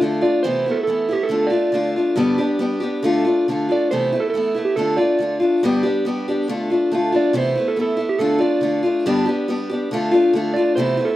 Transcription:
0.01 steel-string acoustic guitar D3 A3 D4 F4
0.21 steel-string acoustic guitar D4 F4, electric slide guitar D5
0.25 steel-string acoustic guitar A3
0.43 steel-string acoustic guitar C3 E3 A3 B3 E4, electric slide guitar C5
0.66 steel-string acoustic guitar A3 B3 E4
0.71 electric slide guitar A4
0.83 steel-string acoustic guitar E3, electric slide guitar A4
0.88 steel-string acoustic guitar A3 B3 E4
1.09 steel-string acoustic guitar A3 B3 E4, electric slide guitar G4
1.23 electric slide guitar A4
1.29 steel-string acoustic guitar D3 A3 D4 F4
1.47 steel-string acoustic guitar F4, electric slide guitar D5
1.52 steel-string acoustic guitar A3 D4
1.72 steel-string acoustic guitar D3 A3 D4 F4
1.96 steel-string acoustic guitar A3 D4 F4
2.16 steel-string acoustic guitar G2 D3 G3 B3 D4 G4
2.38 steel-string acoustic guitar G3 B3 D4 G4
2.59 steel-string acoustic guitar G3 B3 D4 G4
2.80 steel-string acoustic guitar G3 B3 D4 G4
3.03 steel-string acoustic guitar D3 A3 D4 F4
3.25 steel-string acoustic guitar A3 D4 F4
3.48 steel-string acoustic guitar D3 A3 D4 F4
3.69 steel-string acoustic guitar A3 D4 F4, electric slide guitar D5
3.91 steel-string acoustic guitar C3 E3 A3 B3 E4, electric slide guitar C5
4.12 steel-string acoustic guitar A3 B3 E4
4.20 electric slide guitar A4
4.30 electric slide guitar A4
4.34 steel-string acoustic guitar E3 A3 B3 E4
4.55 steel-string acoustic guitar A3 B3 E4
4.65 electric slide guitar G4
4.76 steel-string acoustic guitar D3 A3 D4 F4, electric slide guitar A4
4.97 steel-string acoustic guitar D4 F4, electric slide guitar D5
5.01 steel-string acoustic guitar A3
5.19 steel-string acoustic guitar D3 A3 D4 F4
5.40 steel-string acoustic guitar A3 D4 F4
5.63 steel-string acoustic guitar G2 D3 G3 B3 D4 G4
5.83 steel-string acoustic guitar G3 B3 D4 G4
6.05 steel-string acoustic guitar G3 B3 D4 G4
6.28 steel-string acoustic guitar G3 B3 D4 G4
6.48 steel-string acoustic guitar D3 A3 D4 F4
6.70 steel-string acoustic guitar A3 D4 F4
6.91 steel-string acoustic guitar D3 A3 D4 F4
7.12 steel-string acoustic guitar A3 D4 F4, electric slide guitar D5
7.33 steel-string acoustic guitar C3 E3 A3 B3 E4
7.37 electric slide guitar C5
7.55 steel-string acoustic guitar A3 B3 E4
7.68 electric slide guitar A4
7.76 steel-string acoustic guitar E3 A3 B3 E4
7.81 electric slide guitar A4
7.97 steel-string acoustic guitar A3 B3 E4
8.09 electric slide guitar G4
8.19 steel-string acoustic guitar D3 A3 D4 F4, electric slide guitar A4
8.39 steel-string acoustic guitar A3 D4 F4, electric slide guitar D5
8.61 steel-string acoustic guitar D3 A3 D4 F4
8.83 steel-string acoustic guitar A3 D4 F4
9.06 steel-string acoustic guitar G2 D3 G3 B3 D4 G4
9.26 steel-string acoustic guitar G3 B3 D4 G4
9.48 steel-string acoustic guitar G3 B3 D4 G4
9.70 steel-string acoustic guitar B3 D4 G4
9.74 steel-string acoustic guitar G3
9.91 steel-string acoustic guitar D3 A3 D4 F4
10.11 steel-string acoustic guitar A3 D4 F4
10.33 steel-string acoustic guitar D3 A3 D4 F4
10.54 steel-string acoustic guitar F4, electric slide guitar D5
10.58 steel-string acoustic guitar A3 D4
10.76 steel-string acoustic guitar C3 E3 A3 B3 E4, electric slide guitar C5
10.97 steel-string acoustic guitar A3 B3 E4
11.05 electric slide guitar A4

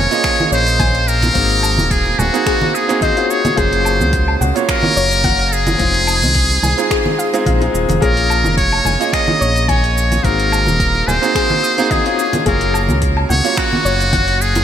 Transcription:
Already playing: grand piano A#3 C#4 F4 G#4 C5, muted trumpet C#5, synth pluck G#5
0.10 grand piano A#3 C#4 F4 G#4 D#5, open hi-hat, shaker
0.24 finger snap, kick, open hi-hat, shaker
0.40 high conga
0.52 analog synth bass A#1, muted trumpet C5, synth pluck C#5, shaker
0.67 open hi-hat, shaker
0.79 synth pluck G#5, kick, open hi-hat, high conga, shaker
0.95 open hi-hat
1.08 muted trumpet A#4, shaker
1.22 open hi-hat, muted conga, high conga, shaker
1.33 analog synth bass G#1, grand piano A#3 C4 D#4 F#4 G#4, kick, open hi-hat, shaker
1.50 open hi-hat
1.63 low woodblock, shaker
1.78 analog synth bass D#1, high conga, shaker
1.91 muted trumpet G#4, kick, open hi-hat, shaker
2.06 muted conga
2.19 analog synth bass D#1, muted trumpet F#4, synth pluck G#5, low conga, shaker
2.33 grand piano A#3 C4 D#4 F#4 G#4, open hi-hat, shaker
2.46 synth pluck G#4, finger snap, kick, open hi-hat, shaker
2.61 high conga
2.74 muted trumpet G#4, synth pluck D#6, shaker
2.88 grand piano A#3 C4 D#4 F#4 G#4, open hi-hat, shaker
3.01 muted trumpet C5, synth pluck D#5, kick, open hi-hat, high conga, shaker
3.16 grand piano A#3 C#4 F4 F#4 G#4, open hi-hat
3.31 muted trumpet C#5, shaker
3.45 open hi-hat, muted conga, high conga, shaker
3.55 analog synth bass F#1, grand piano A#3 C#4 F4 F#4 G#4, synth pluck G#4, muted trumpet C5, kick, open hi-hat, shaker
3.73 open hi-hat
3.85 low woodblock, shaker
4.00 analog synth bass C#2, high conga, shaker
4.13 kick, open hi-hat, shaker
4.28 low woodblock
4.41 analog synth bass C#2, synth pluck F#5, low conga, shaker
4.55 grand piano A#3 C#4 F4 F#4 C#5, open hi-hat, shaker
4.69 muted trumpet A#4, finger snap, kick, open hi-hat, shaker
4.83 high conga
4.96 analog synth bass F#1, synth pluck C#5, shaker
5.11 open hi-hat, shaker
5.24 synth pluck F#5, kick, open hi-hat, high conga, shaker
5.39 open hi-hat
5.53 muted trumpet G#4, shaker
5.67 open hi-hat, muted conga, high conga, shaker
5.78 analog synth bass F1, grand piano G#3 C4 D#4 F4 G#4, kick, open hi-hat, shaker
5.94 open hi-hat
6.07 low woodblock, shaker
6.22 analog synth bass C2, open hi-hat, high conga, shaker
6.35 kick, open hi-hat, shaker
6.50 muted conga
6.63 analog synth bass C2, synth pluck G#5, high conga, low conga, shaker
6.77 grand piano G#3 C4 D#4 F4 G#4, open hi-hat, shaker
6.91 synth pluck G#4, finger snap, kick, open hi-hat, shaker
7.06 high conga
7.18 synth pluck F5, shaker
7.33 grand piano G#3 C4 D#4 F4 G#4, open hi-hat, shaker
7.46 analog synth bass A#1, synth pluck F5, kick, open hi-hat, high conga, shaker
7.61 grand piano G#3 C4 D#4 F4 G#4, open hi-hat, muted conga
7.74 analog synth bass D#1, shaker
7.89 analog synth bass F1, open hi-hat, muted conga, high conga, shaker
8.00 analog synth bass A#1, grand piano A#3 C#4 F4 G#4 C#5, synth pluck G#4, muted trumpet A#4, kick, open hi-hat, shaker
8.17 open hi-hat
8.30 low woodblock, shaker
8.44 analog synth bass F1, high conga, shaker
8.57 muted trumpet C#5, kick, open hi-hat, shaker
8.72 low woodblock
8.85 analog synth bass F1, synth pluck G#5, high conga, low conga, shaker
8.99 grand piano A#3 C#4 F4 G#4 D#5, open hi-hat, shaker
9.13 muted trumpet D#5, finger snap, kick, open hi-hat, shaker
9.28 high conga
9.41 analog synth bass A#1, synth pluck C#5, shaker
9.56 open hi-hat, shaker
9.68 muted trumpet C#5, synth pluck G#5, kick, open hi-hat, high conga, shaker
9.84 open hi-hat
9.98 shaker
10.12 open hi-hat, muted conga, high conga, shaker
10.23 analog synth bass G#1, grand piano A#3 C4 D#4 F#4 G#4, muted trumpet A#4, kick, open hi-hat, shaker
10.40 open hi-hat
10.52 low woodblock, shaker
10.67 analog synth bass D#1, high conga, shaker
10.80 kick, open hi-hat, shaker
10.95 muted conga
11.07 analog synth bass D#1, muted trumpet C5, synth pluck G#5, low conga, shaker
11.22 grand piano A#3 C4 D#4 F#4 G#4, open hi-hat, shaker
11.35 synth pluck G#4, finger snap, kick, open hi-hat, shaker
11.50 high conga
11.63 synth pluck D#6, shaker
11.78 grand piano A#3 C4 D#4 F#4 G#4, open hi-hat, shaker
11.91 muted trumpet G#4, synth pluck D#5, kick, open hi-hat, high conga, shaker
12.05 grand piano A#3 C#4 F4 F#4 G#4, open hi-hat
12.19 shaker
12.33 open hi-hat, muted conga, high conga, shaker
12.45 analog synth bass F#1, grand piano A#3 C#4 F4 F#4 G#4, synth pluck G#4, muted trumpet A#4, kick, open hi-hat, shaker
12.61 open hi-hat
12.74 low woodblock, shaker
12.89 analog synth bass C#2, high conga, shaker
13.02 kick, open hi-hat, shaker
13.17 low woodblock
13.30 analog synth bass C#2, muted trumpet C#5, synth pluck F#5, high conga, low conga, shaker
13.44 grand piano A#3 C#4 F4 F#4 C#5, open hi-hat, shaker
13.57 muted trumpet F#4, finger snap, kick, open hi-hat, shaker
13.73 high conga
13.85 analog synth bass F#1, synth pluck C#5, shaker
14.00 open hi-hat, shaker
14.13 synth pluck F#5, kick, open hi-hat, high conga, shaker
14.28 open hi-hat
14.41 muted trumpet G#4, shaker
14.55 open hi-hat, muted conga, high conga, shaker

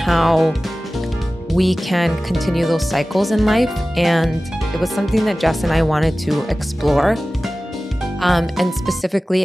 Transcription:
Already playing: fm electric piano G3 B3
0.00 grand piano G#5
0.08 fingered electric bass G#1, fm electric piano G#3 C4 D#4 G4 A#4, horn section G4 A#4 C5, kick, closed hi-hat, tambourine
0.36 fm electric piano G#3 C4 D#4 G4 A#4, horn section G4 A#4 C5, closed hi-hat, tambourine
0.55 fingered electric bass A#1, kick, closed hi-hat
0.65 horn section G4 A#4 C5, snare, clap, closed hi-hat, tambourine
0.84 snare
0.93 fingered electric bass A#1, fm electric piano G#3 A#3 C#4 F4 A#4, open hi-hat, tambourine
1.01 fm electric piano D4
1.12 horn section G#4 A#4 D5, kick, closed hi-hat
1.22 kick, closed hi-hat, tambourine
1.41 muted fingered electric bass stroke
1.50 fingered electric bass F2, kick, closed hi-hat, tambourine
1.69 closed hi-hat
1.78 snare, clap, closed hi-hat, tambourine
2.06 fingered electric bass D2, horn section G#4 A#4 D5, open hi-hat
2.25 fingered electric bass A#1, closed hi-hat
2.35 fingered electric bass C2, fm electric piano G3 C4 D4 D#4 A#4, horn section D#4 A#4 D5, kick, closed hi-hat, tambourine
2.63 fm electric piano G3 C4 D4 D#4 A#4, grand piano D5, closed hi-hat, tambourine
2.82 fingered electric bass A#1, kick, closed hi-hat
2.91 snare, clap, closed hi-hat, tambourine
3.11 snare
3.19 fm electric piano G3 C4 D4 D#4 A#4, muted fingered electric bass stroke, open hi-hat, tambourine
3.39 fingered electric bass G1, kick, snare, closed hi-hat
3.48 fingered electric bass G1, fm electric piano G3 B3 D4 F4 B4, grand piano F5, closed hi-hat, tambourine
3.67 horn section F4 G4 B4, grand piano F5, muted fingered electric bass stroke
3.76 fingered electric bass D2, kick, closed hi-hat, tambourine
3.95 closed hi-hat
4.05 grand piano G5, snare, clap, closed hi-hat, tambourine
4.24 fingered electric bass A#1, kick
4.33 fingered electric bass F1, open hi-hat
4.52 fingered electric bass G1, grand piano G#5, closed hi-hat
4.61 fingered electric bass G#1, fm electric piano G#3 C4 D#4 G4 A#4, horn section G4 A#4 C5, kick, closed hi-hat, tambourine
4.89 fm electric piano G#3 C4 D#4 G4 A#4, horn section G4 A#4 C5, closed hi-hat, tambourine
5.08 fingered electric bass A#1, kick, closed hi-hat
5.17 horn section G4 A#4 C5, snare, clap, closed hi-hat, tambourine
5.37 snare
5.46 fingered electric bass A#1, fm electric piano G#3 A#3 D4 F4 A#4, kick, open hi-hat, tambourine
5.65 horn section G#4 A#4 D5, kick, snare, closed hi-hat
5.75 kick, closed hi-hat, tambourine
5.93 muted fingered electric bass stroke
6.03 fingered electric bass F2, kick, closed hi-hat, tambourine
6.22 closed hi-hat
6.31 horn section G#4 A#4 D5, snare, clap, closed hi-hat, tambourine
6.50 kick
6.59 fingered electric bass D2, open hi-hat
6.78 fingered electric bass A#1, horn section G#4 A#4 D5, closed hi-hat
6.87 fingered electric bass C2, fm electric piano G3 C4 D4 D#4 A#4, horn section D#4 A#4 D5, kick, closed hi-hat, tambourine
7.16 fm electric piano G3 C4 D4 D#4 A#4, closed hi-hat, tambourine
7.35 fingered electric bass A#1, kick, closed hi-hat
7.44 grand piano F5, snare, clap, closed hi-hat, tambourine
7.72 fm electric piano G3 C4 D4 D#4 A#4, muted fingered electric bass stroke, open hi-hat, tambourine
7.91 fingered electric bass G1, kick, closed hi-hat
8.01 fingered electric bass G1, fm electric piano G3 B3 D4 F4 B4, grand piano G5, closed hi-hat, tambourine
8.19 horn section F4 G4 B4, muted fingered electric bass stroke
8.29 fingered electric bass D2, grand piano G5, kick, closed hi-hat, tambourine
8.48 closed hi-hat
8.57 grand piano B5, snare, clap, closed hi-hat, tambourine
8.76 fingered electric bass A#1, kick
8.85 fingered electric bass F1, grand piano C6, open hi-hat

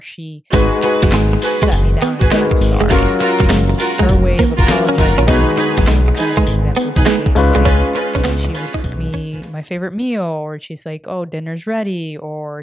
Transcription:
0.53 analog synth bass G#1, grand piano G#3 D#4 F#4 B4, clean electric guitar G#3, string section F#4 G#4 B4, kick, closed hi-hat, tambourine
0.83 string section F#4 G#4 B4, muted clean electric guitar stroke, closed hi-hat
1.02 analog synth bass F#1, clean electric guitar F#3, kick, snare, closed hi-hat
1.12 analog synth bass G#1, clean electric guitar G#3, snare, clap, closed hi-hat, tambourine
1.33 muted clean electric guitar stroke
1.42 string section F#4 G#4 B4, open hi-hat, tambourine
1.62 clean electric guitar G#3, kick, closed hi-hat
1.72 analog synth bass F#1, closed hi-hat, tambourine
2.02 clean electric guitar B3, closed hi-hat, tambourine
2.21 analog synth bass G#1, string section F#4 G#4 B4, kick, closed hi-hat
2.31 clean electric guitar G#3, grand piano G#3 D#4 F#4 A#4, snare, clap, closed hi-hat, tambourine
2.40 grand piano B4
2.51 muted clean electric guitar stroke, kick
2.60 analog synth bass G#1, open hi-hat, tambourine
2.81 analog synth bass F1, clean electric guitar G#3, closed hi-hat
2.90 analog synth bass F#1, grand piano F#3 C#4 F4 A#4, clean electric guitar F#3, string section F4 F#4 A#4, kick, closed hi-hat, tambourine
3.20 string section F4 F#4 A#4, muted clean electric guitar stroke, closed hi-hat
3.40 analog synth bass F1, clean electric guitar F#3, kick, snare, closed hi-hat
3.49 analog synth bass F#1, clean electric guitar G#3, snare, clap, closed hi-hat, tambourine
3.69 muted clean electric guitar stroke
3.79 string section F4 F#4 A#4, open hi-hat, tambourine
3.99 clean electric guitar G#3, kick, closed hi-hat
4.09 analog synth bass F1, kick, closed hi-hat, tambourine
4.39 clean electric guitar A#3, kick, closed hi-hat, tambourine
4.58 analog synth bass F#1, string section F4 F#4 A#4, kick, closed hi-hat
4.68 grand piano F#3 C#4 F4 A#4, snare, clap, closed hi-hat, tambourine
4.89 clean electric guitar C#4
4.98 analog synth bass F#1, string section F4 F#4 A#4, muted clean electric guitar stroke, kick, open hi-hat, tambourine
5.18 analog synth bass A#1, clean electric guitar C#4, closed hi-hat
5.27 analog synth bass B1, grand piano G#3 D#4 F#4 B4, clean electric guitar B3, string section D#4 G#4 B4, kick, closed hi-hat, tambourine
5.57 string section D#4 G#4 B4, muted clean electric guitar stroke, closed hi-hat
5.77 analog synth bass G#1, clean electric guitar F#3, kick, snare, closed hi-hat
5.87 analog synth bass B1, clean electric guitar G#3, snare, clap, closed hi-hat, tambourine
6.08 muted clean electric guitar stroke
6.17 string section D#4 G#4 B4, open hi-hat, tambourine
6.37 clean electric guitar G#3, kick, closed hi-hat
6.47 analog synth bass G#1, closed hi-hat, tambourine
6.76 clean electric guitar B3, closed hi-hat, tambourine
6.96 analog synth bass B1, string section D#4 G#4 B4, kick, closed hi-hat
7.06 clean electric guitar G#3, snare, clap, closed hi-hat, tambourine
7.26 muted clean electric guitar stroke, kick
7.35 analog synth bass C#2, grand piano G#3 C#4 F4 B4, open hi-hat, tambourine
7.55 analog synth bass C2, clean electric guitar G#3, closed hi-hat
7.65 analog synth bass C#2, string section C#4 F4 B4, clean electric guitar C#4, kick, closed hi-hat, tambourine
7.95 string section C#4 F4 B4, muted clean electric guitar stroke, closed hi-hat
8.15 analog synth bass B1, clean electric guitar C#4, kick, snare, closed hi-hat
8.24 analog synth bass C#2, clean electric guitar B3, snare, clap, closed hi-hat, tambourine
8.45 muted clean electric guitar stroke
8.54 string section C#4 F4 B4, open hi-hat, tambourine
8.74 clean electric guitar D#4, kick, closed hi-hat
8.84 analog synth bass B1, kick, closed hi-hat, tambourine
9.14 clean electric guitar C#4, kick, closed hi-hat, tambourine
9.33 analog synth bass C#2, string section C#4 F4 B4, kick, closed hi-hat
9.43 grand piano G#3 C#4 F4 B4, snare, clap, closed hi-hat, tambourine
9.63 clean electric guitar D#4
9.72 analog synth bass C#2, string section C#4 F4 B4, muted clean electric guitar stroke, kick, snare, open hi-hat, tambourine
9.93 analog synth bass C2, clean electric guitar F4, closed hi-hat

